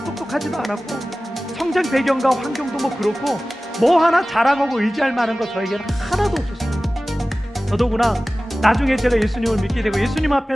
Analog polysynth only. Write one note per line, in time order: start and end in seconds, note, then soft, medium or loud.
0.00 0.15 A#3 medium
0.17 0.79 A#3 loud
0.89 1.11 A#3 medium
1.12 1.75 A#3 loud
1.84 2.06 A#3 loud
2.08 2.54 A#3 loud
2.55 3.01 A#3 loud
3.03 3.49 A#3 loud
3.51 3.96 A#3 loud
3.98 4.20 A#3 loud
4.22 4.44 A#3 loud
4.46 4.68 A#3 loud
4.70 4.92 A#3 loud
4.94 5.16 A#3 loud
5.17 5.39 A#3 loud
5.41 5.63 A#3 loud
5.65 5.87 A#3 loud
5.89 6.51 A#3 loud
6.60 7.22 A#3 loud
8.27 9.60 A3 loud
9.70 10.32 C4 loud